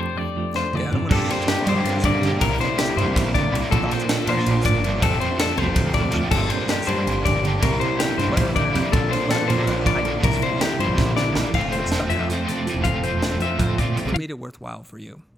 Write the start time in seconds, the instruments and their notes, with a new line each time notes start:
Already playing: clean electric guitar F2 F3 A3 D4
0.00 clean electric guitar G4 C5
0.17 clean electric guitar D4 D5
0.36 clean electric guitar F3 A3
0.55 clean electric guitar F4 C5, snare
0.66 clean electric guitar G4
0.73 clean electric guitar D4 D5, mid tom
0.93 clean electric guitar C3, floor tom
1.10 overdriven electric guitar G2 D3 G3 A#3 D4 G4, picked electric bass G2, clean electric guitar G2 G3 A4, kick, crash
1.15 clean electric guitar C4 F4
1.30 clean electric guitar C4 C5, snare, ride
1.48 clean electric guitar G4, snare, ride
1.65 overdriven electric guitar G2 D3 G3 A#3 D4 G4, picked electric bass G3, clean electric guitar G3 C5, ride
1.76 picked electric bass G3
1.84 picked electric bass G2, clean electric guitar C4, ride
2.04 picked electric bass G2, clean electric guitar D3 D5, kick, ride
2.22 overdriven electric guitar G2 D3 G3 A#3 D4 G4, clean electric guitar G4, snare, ride
2.40 picked electric bass C2, overdriven electric guitar C3 G3 A#3 E4, clean electric guitar C3 A#4, kick, ride
2.61 clean electric guitar E4 C5, snare, ride
2.78 clean electric guitar G4, snare, ride
2.97 picked electric bass G2, overdriven electric guitar C3 G3 A#3 E4, clean electric guitar G3 D4 C5, ride
3.08 picked electric bass C2
3.16 picked electric bass A#1, clean electric guitar E3, kick, snare, ride
3.34 clean electric guitar D3 D5, kick, snare, ride
3.52 picked electric bass C2, clean electric guitar C3, overdriven electric guitar G3 A#3 E4, ride
3.56 overdriven electric guitar C3
3.71 picked electric bass A#1, overdriven electric guitar A#2 F3 A#3 D4, clean electric guitar A#2 A4, kick, ride
3.91 clean electric guitar C4 C5, snare, ride
4.09 clean electric guitar A4, snare, ride
4.26 picked electric bass A#2, clean electric guitar F3 C5, overdriven electric guitar F3 A#3 D4, ride
4.31 overdriven electric guitar A#2
4.37 picked electric bass A#2
4.46 picked electric bass A#1, clean electric guitar A#2, ride
4.65 picked electric bass G1, clean electric guitar A2 D5, kick, ride
4.82 clean electric guitar G2, overdriven electric guitar A#2 F3 A#3, ride
4.86 overdriven electric guitar D4
4.99 picked electric bass F1, overdriven electric guitar F2 C3 F3 A3, clean electric guitar F2 A4, kick, ride
5.04 overdriven electric guitar C4
5.20 clean electric guitar C4 C5, ride
5.31 clean electric guitar D4
5.39 clean electric guitar A4, snare, ride
5.56 picked electric bass C2, overdriven electric guitar F2 C3 F3 A3 C4, clean electric guitar F3 A3 C5, ride
5.66 picked electric bass F1
5.76 picked electric bass D2, kick, ride
5.94 clean electric guitar D5, kick, snare, ride
6.11 picked electric bass D2, clean electric guitar F2, overdriven electric guitar F2 C3 F3 A3 C4, ride
6.31 picked electric bass G1, overdriven electric guitar G2 D3 G3 A#3 D4, clean electric guitar G2 G3 A4, kick, crash
6.36 clean electric guitar C4 F4
6.50 clean electric guitar C4 C5, ride
6.69 clean electric guitar G4, snare, ride
6.85 picked electric bass G2, overdriven electric guitar D3 G3 A#3 D4, clean electric guitar G3 C5, ride
6.89 overdriven electric guitar G2
6.97 picked electric bass G2
7.07 picked electric bass G1, clean electric guitar C4, ride
7.25 picked electric bass G1, clean electric guitar D3 D5, kick, ride
7.43 overdriven electric guitar G2 D3 G3 A#3 D4, clean electric guitar G4, ride
7.62 picked electric bass C2, overdriven electric guitar C3 G3 A#3 E4, clean electric guitar C3 A#4, kick, ride
7.80 clean electric guitar E4 C5, ride
7.99 clean electric guitar G4, snare, ride
8.17 picked electric bass G2, overdriven electric guitar C3 G3 A#3, clean electric guitar G3 D4 C5, snare, ride
8.21 overdriven electric guitar E4
8.28 picked electric bass C2
8.37 picked electric bass A#1, clean electric guitar E3, kick, ride
8.56 clean electric guitar D3 D5, kick, ride
8.73 picked electric bass F2, clean electric guitar C3, overdriven electric guitar G3 A#3 E4, snare, ride
8.78 overdriven electric guitar C3
8.92 picked electric bass A#1, overdriven electric guitar A#2 D3 F3 A#3 D4, clean electric guitar A#2 A4, kick, ride
9.11 clean electric guitar C4 C5, snare, ride
9.30 clean electric guitar A4, snare, ride
9.48 picked electric bass A#2, clean electric guitar F3 C5, overdriven electric guitar F3 A#3 D4, ride
9.52 overdriven electric guitar A#2 D3
9.59 picked electric bass A#2
9.67 picked electric bass A#1, clean electric guitar C4, ride
9.86 picked electric bass A#1, clean electric guitar F3 D5, kick, ride
10.03 overdriven electric guitar A#2 D3 F3 A#3, clean electric guitar A4, ride
10.07 overdriven electric guitar D4
10.20 picked electric bass C2, overdriven electric guitar C3 G3 A#3 E4, clean electric guitar C3 A#4, kick, ride
10.42 clean electric guitar C5, ride
10.61 clean electric guitar G4, snare, ride
10.78 picked electric bass G2, overdriven electric guitar C3 G3 A#3, clean electric guitar F3 C4 C5, ride
10.82 overdriven electric guitar E4
10.88 picked electric bass C2
10.98 picked electric bass A#1, clean electric guitar C3, kick, snare
11.16 clean electric guitar D3 D5, snare
11.35 picked electric bass A#1, overdriven electric guitar C3 G3 A#3 E4, clean electric guitar E3, snare
11.54 picked electric bass F1, clean electric guitar F2 A3 A4 F5, overdriven electric guitar F3 A3 C4 F4, kick, crash
11.72 clean electric guitar A3 C5, overdriven electric guitar F4, closed hi-hat
11.76 overdriven electric guitar A3 C4
11.83 picked electric bass E1
11.91 overdriven electric guitar F3 A3 C4 F4, clean electric guitar A4, snare, closed hi-hat
12.10 picked electric bass F2, clean electric guitar F3 E5, overdriven electric guitar C4 F4, closed hi-hat
12.14 overdriven electric guitar F3 A3
12.29 picked electric bass F2, overdriven electric guitar F3 A3 C4, clean electric guitar A3 C5, snare, closed hi-hat
12.34 overdriven electric guitar F4
12.47 clean electric guitar C3 A4 D5, overdriven electric guitar F4, snare, closed hi-hat
12.52 overdriven electric guitar A3 C4
12.67 overdriven electric guitar F3 A3 C4 F4, clean electric guitar E4, closed hi-hat
12.74 picked electric bass E1
12.84 picked electric bass F1, clean electric guitar F2 A3 F5, overdriven electric guitar F3 A3, kick, closed hi-hat
12.88 overdriven electric guitar C4 F4, clean electric guitar A4
13.03 clean electric guitar A3 C5, overdriven electric guitar A3 C4 F4, closed hi-hat
13.11 picked electric bass E1
13.22 overdriven electric guitar F3 A3 C4, clean electric guitar A4, snare, closed hi-hat
13.27 overdriven electric guitar F4
13.40 picked electric bass F2, clean electric guitar F3 E5, overdriven electric guitar C4 F4, closed hi-hat
13.44 overdriven electric guitar F3 A3
13.59 picked electric bass F2, clean electric guitar A2 C5, overdriven electric guitar F3 A3, kick, closed hi-hat
13.63 overdriven electric guitar C4 F4
13.78 clean electric guitar A#2 D5, overdriven electric guitar C4 F4, kick, closed hi-hat
13.83 overdriven electric guitar A3
13.96 clean electric guitar C3, overdriven electric guitar F3 A3 C4, closed hi-hat
14.01 overdriven electric guitar F4
14.06 picked electric bass C2
14.14 clean electric guitar F5